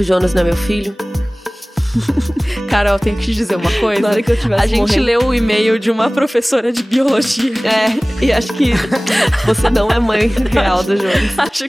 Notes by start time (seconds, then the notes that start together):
0.20 G1 G3 B3 D4 B4, shaker
0.37 shaker
0.52 G3 B3 D4 B4, kick, shaker
0.84 shaker
0.99 G3 B3 D4 B4, cross-stick, shaker
1.14 kick, shaker
1.45 cross-stick, shaker
1.62 shaker
1.77 kick, shaker
1.94 mid tom
2.08 D2 G3 B3 D4 B4, cross-stick, shaker
2.25 shaker
2.40 kick, shaker
2.56 G3 B3 D4 B4
2.71 A1, cross-stick, clap, shaker
2.87 shaker
3.02 B1 F#3 B3 D4 A4, kick, shaker
3.34 shaker
3.50 F#3 B3 D4 A4, cross-stick, shaker
3.65 kick, shaker
3.95 F#3 B3 D4 A4, cross-stick, shaker
4.12 shaker
4.27 kick, shaker
4.44 mid tom
4.58 F#1, shaker
4.75 shaker
4.90 kick, cross-stick, shaker
5.21 G1 G3 B3 D4 B4, clap, shaker
5.37 shaker
5.52 G3 B3 D4 B4
5.99 G3 B3 D4 B4
6.77 snare
6.93 snare
7.08 G3 B3 D4 B4, snare
7.24 snare
7.39 snare
7.55 G3 B3 D4 B4, snare
7.71 snare
7.87 snare
8.02 B1 F#3 B3 D4 A4, kick, crash, shaker
8.34 shaker
8.49 F#3 B3 D4 A4, cross-stick, shaker
8.64 kick, shaker
8.95 F#3 B3 D4 A4, cross-stick, open hi-hat, shaker
9.12 shaker
9.27 kick, shaker
9.43 mid tom
9.58 F#1 F#3 B3 D4 A4, shaker
9.75 shaker
9.90 kick, cross-stick, shaker
10.21 G1 G3 B3 D4 B4, clap, open hi-hat, shaker
10.37 shaker
10.52 G3 B3 D4 B4, kick, shaker
10.84 shaker
10.99 G3 B3 D4 B4, cross-stick, shaker
11.15 kick, shaker
11.46 G3, open hi-hat, shaker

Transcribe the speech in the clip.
o Jonas não é meu filho? Carol, tenho que te dizer uma Na coisa. hora que eu tivesse A gente morrendo. leu o e-mail de uma professora de biologia. É, e acho que você não é mãe real do Jonas. Acho